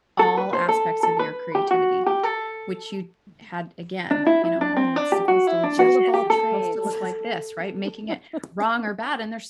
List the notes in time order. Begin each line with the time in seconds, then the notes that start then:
0.19 A4
0.37 B4
0.53 C5
0.69 A4
1.03 A4
1.19 B4
1.55 G4
1.71 F#4
2.06 G4
2.23 A4
4.11 D4
4.27 E4
4.45 E4
4.61 D4
4.77 C4
4.96 D4
5.12 G4
5.28 F#4
5.47 E4
5.64 D4
5.79 F#4
6.14 G4
6.30 A4